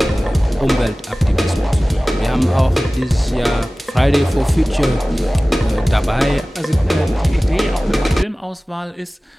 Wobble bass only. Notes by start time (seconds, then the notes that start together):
Already playing: F1
0.18 F1
0.35 F1
0.69 F1
1.21 F2
1.56 G#1
1.90 F1
2.42 F2
3.11 F1
3.45 F1
3.97 F2
4.31 G#1
4.66 F1
5.18 F1
5.69 F1
5.87 F1
6.21 F1
6.73 F2
7.07 G#1
7.42 F1
7.94 F1
8.11 F#1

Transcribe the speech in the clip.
Umweltaktivismus. Wir haben auch dieses Jahr Friday for Future äh, dabei. Also äh, die Idee auch bei der Filmauswahl ist,